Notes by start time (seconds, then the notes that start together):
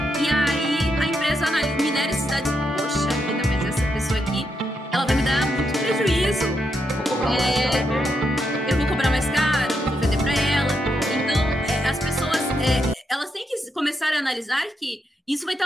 Already playing: D3 F3 D4 F4 A4 E5 A5 D6
0.14 D4 E4, closed hi-hat
0.31 D2 A3
0.47 snare, closed hi-hat
0.64 C4
0.80 C2, muted clean electric guitar stroke, kick, closed hi-hat
0.97 D4
1.13 D4 E4, closed hi-hat
1.30 D2, muted clean electric guitar stroke
1.46 A3, closed hi-hat
1.62 D2 D4, closed hi-hat
1.79 snare, closed hi-hat
1.96 D4
2.12 C#2, muted clean electric guitar stroke, closed hi-hat
2.29 C4, closed hi-hat
2.44 D2 D3 D4 E4 F4 A4, closed hi-hat
2.62 muted clean electric guitar stroke
2.78 D4, closed hi-hat
2.95 D2 G3
3.10 B3, snare, closed hi-hat
3.28 A3
3.44 C2, muted clean electric guitar stroke, kick, closed hi-hat
3.61 F3
3.77 D2 A3, muted clean electric guitar stroke, kick, closed hi-hat
3.94 D2
4.10 A3, kick, closed hi-hat
4.26 C2 G3, closed hi-hat
4.60 A3
4.76 muted clean electric guitar stroke
4.93 F3
5.08 D2 C3 D3 A3 D4 F#4 A4 D5 A5, kick, closed hi-hat, crash
5.26 B3, muted clean electric guitar stroke
5.42 C4, closed hi-hat
5.58 D2 A3
5.74 A3, snare, closed hi-hat
5.91 C4
6.07 C2, muted clean electric guitar stroke, kick, closed hi-hat
6.24 D4
6.40 D2 A3 E4, closed hi-hat
6.57 A3, muted clean electric guitar stroke
6.73 C2 F#3, closed hi-hat
6.90 C4, closed hi-hat
7.06 snare, closed hi-hat
7.23 D2 C4
7.39 C2, muted clean electric guitar stroke, open hi-hat
7.56 C#2 A3, closed hi-hat
7.71 D2 C3 D3 A3 D4 F#4 A4, closed hi-hat
7.89 B3, muted clean electric guitar stroke
8.05 C4, closed hi-hat
8.22 D2 A3
8.38 A3, snare, closed hi-hat
8.55 C4
8.71 C2, muted clean electric guitar stroke, kick, closed hi-hat
8.88 D4
9.04 D2 A3 C4 D4 F#4 A4, muted clean electric guitar stroke, kick, closed hi-hat
9.22 A3
9.37 C2 F#3 A3, closed hi-hat
9.53 C4, closed hi-hat
9.70 snare, closed hi-hat
9.87 D2 C4
10.02 G1 G2 C3 D4 F4 G4 G5, muted clean electric guitar stroke, kick, open hi-hat
10.19 F#1 A3, closed hi-hat
10.36 G1 A3, closed hi-hat
10.53 B3, muted clean electric guitar stroke
10.69 C4, closed hi-hat
10.86 G1 A3
11.02 A3, snare, closed hi-hat, tambourine
11.19 C4
11.35 F1, muted clean electric guitar stroke, kick, closed hi-hat
11.52 D4
11.68 G1 A3 E4, closed hi-hat
11.84 A3, muted clean electric guitar stroke
12.01 F1 F3, closed hi-hat
12.18 C4, closed hi-hat
12.34 C4 D4 F4 G4, snare, closed hi-hat, tambourine
12.50 G1 C4
12.66 C2 C3 C4 E4 G4 B4 E5 B5, muted clean electric guitar stroke, kick, open hi-hat
12.83 B1 A3, closed hi-hat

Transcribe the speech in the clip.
E aí a empresa minera esses dados. Poxa vida, mas essa pessoa aqui, ela vai me dar muito prejuízo. Eu vou cobrar mais é... caro dela eu vou cobrar mais caro, eu não vou vender para ela. Então, é, as pessoas, é, elas têm que começar a analisar que isso vai ter